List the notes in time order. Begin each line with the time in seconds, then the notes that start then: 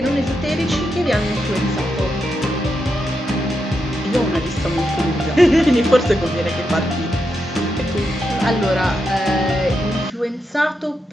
Already playing: F2 C3 F3 A3 C4 F4
0.06 F1 C4 C5, closed hi-hat
0.27 F1 A3, kick, closed hi-hat
0.49 F1 F2 C3 F3 A3 C4 F4, closed hi-hat
0.60 snare, closed hi-hat
0.70 F1 G4 D5, kick, snare, closed hi-hat
0.91 F1 A3, closed hi-hat
1.06 D#5
1.12 C2 C3 D#3 G3 C4 D#4 G4 D#5 C6, kick, closed hi-hat, crash
1.35 C2 C3 D#3 G3 C4 D#4 G4 C5, closed hi-hat
1.45 closed hi-hat
1.56 C2 C3 D#3 G3 C4 D#4 G4, snare, clap, closed hi-hat
1.78 C2 C3 D#3 G3 C4 D#4 G4 A#4, closed hi-hat
1.99 C2 C3 D#3 G3 C4 D#4 G4 C5, kick, closed hi-hat
2.21 C3 D#3 G3 C4 D#4 G4 A#4, closed hi-hat
2.31 closed hi-hat
2.42 C2 C3 D#3 G3 C4 D#4 G4 C5, snare, clap, closed hi-hat
2.64 C2 C3 D#3 G3 C4 D#4 G4 D5, kick, closed hi-hat
2.86 C2 C3 D#3 G3 C4 D#4 G4 D#5, kick, closed hi-hat
3.07 C3 D#3 G3 C4 D#4 G4, closed hi-hat
3.28 C2 C3 D#3 G3 C4 D#4 G4, snare, clap, closed hi-hat
3.50 C3 D#3 G3 C4 D#4 G4, closed hi-hat
3.70 C2 C3 D#3 G3 C4 D#4 G4, kick, closed hi-hat
3.93 C3 D#3 G3 C4 D#4 G4, closed hi-hat
4.14 C2 C3 D#3 G3 C4 D#4 G4, snare, clap, closed hi-hat
4.35 C2 C3 D#3 G3 C4 D#4 G4 C5, kick, closed hi-hat
4.46 closed hi-hat
4.55 D2 D3 F3 A3 D4 F4 D5, kick, crash
4.76 D2 D3 F3 A3 D4 F4 G5, closed hi-hat
4.89 closed hi-hat
4.98 D2 D3 F3 A3 D4 F4 F5, snare, clap, closed hi-hat
5.18 D2 D3 F3 A3 D4 F5, closed hi-hat
5.23 F4
5.40 D2 D3 F3 A3 D4 F4 D5, kick, closed hi-hat
5.60 D3 F3 F5, closed hi-hat
5.64 A3 D4 F4
5.74 closed hi-hat
5.83 E2 D3 F3 A3 D4 F4, snare, clap, closed hi-hat
6.04 F1 F2 C3 F3 A3 C4 F4 G4 F5 A5, kick, closed hi-hat
6.24 F1 F2 C3 F3 A3 C4 F4 D#5, closed hi-hat
6.47 F2 C3 F3 A3 C4 F4 D#5, closed hi-hat
6.69 F1 F2 C3 F3 A3 C4 F4, snare, clap, closed hi-hat
6.91 F2 C3 F3 A3 C4 F4 F5, closed hi-hat
7.13 F1 F2 C3 F3 A3 C4 F4, kick, closed hi-hat
7.34 F2 C3 F3 A3 C4 F4, closed hi-hat
7.55 F1 F2 C3 F3 A3 C4 F4, snare, clap, closed hi-hat
7.76 F1 F2 C3 F3 A3 C4 F4 C5, kick, closed hi-hat
7.88 closed hi-hat
7.97 C2 C3 D#3 G3 C4 D#4 G4 D#5, kick, crash
8.03 G4 C6
8.19 C2 C3 D#3 G3 C4 D#4 G4 G5, closed hi-hat
8.30 closed hi-hat
8.40 C2 C3 D#3 G3 C4 D#4 G4 F5, snare, clap, closed hi-hat
8.53 snare
8.62 C2 C3 D#3 G3 C4 D#4 G4 F5, closed hi-hat
8.83 C2 C3 D#3 G3 C4 D#4 G4 D#5, kick, closed hi-hat
9.05 C3 D#3 G3 C4 D#4 G4 G5, closed hi-hat
9.17 closed hi-hat
9.26 C2 C3 D#3 G3 C4 D#4 G4, snare, clap, closed hi-hat
9.48 C2 C3 D#3 G3 C4 D#4 G4 F5, kick, closed hi-hat
9.69 C2 C3 D#3 G3 C4 D#4 G4, kick, closed hi-hat
9.73 D#5
9.91 C3 D#3 G3 C4 D#4 G4, closed hi-hat
9.95 D#5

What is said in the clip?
non esoterici che vi hanno influenzato. Io ho una lista molto lunga, quindi forse conviene che parti tu. Allora, eh, influenzato,